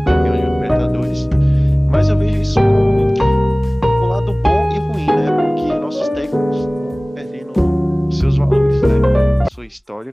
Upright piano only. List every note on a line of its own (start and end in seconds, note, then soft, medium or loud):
0.06 2.53 C#3 medium
0.06 2.53 G3 medium
0.06 2.53 B3 medium
0.06 0.66 F#4 medium
0.06 0.71 F#5 loud
0.69 1.91 D#4 medium
0.69 1.91 D#5 medium
1.94 2.53 D#4 medium
1.94 2.59 D#5 medium
2.56 3.46 C3 medium
2.56 3.46 G3 medium
2.56 3.47 A#3 medium
2.56 3.16 G4 medium
2.56 3.16 G5 loud
3.20 3.79 A#4 medium
3.20 3.81 A#5 medium
3.82 4.41 A#4 medium
3.82 4.47 A#5 medium
4.45 5.04 G#4 medium
4.45 5.07 G#5 loud
5.07 6.28 D#3 medium
5.07 6.29 G#3 medium
5.07 6.29 B3 medium
5.07 5.14 G#4 medium
5.07 5.13 G#5 loud
5.27 5.38 F#4 medium
5.27 5.39 F#5 medium
5.38 5.68 F4 medium
5.38 5.71 F5 medium
5.70 5.95 D#4 medium
5.70 5.97 D#5 medium
5.95 6.00 C#5 medium
6.01 6.91 D4 medium
6.01 6.91 D5 medium
6.32 7.53 D3 medium
6.32 7.53 G#3 soft
6.32 7.54 B3 medium
7.56 8.78 F#3 medium
7.56 8.78 C#4 soft
7.56 8.78 F4 medium
8.52 8.84 G#4 medium
8.82 9.27 G#3 medium
8.82 9.27 A#3 soft
8.82 9.28 E4 medium
8.82 9.04 A#4 medium
9.04 9.13 C5 medium
9.15 9.41 D5 medium
9.40 9.45 F5 medium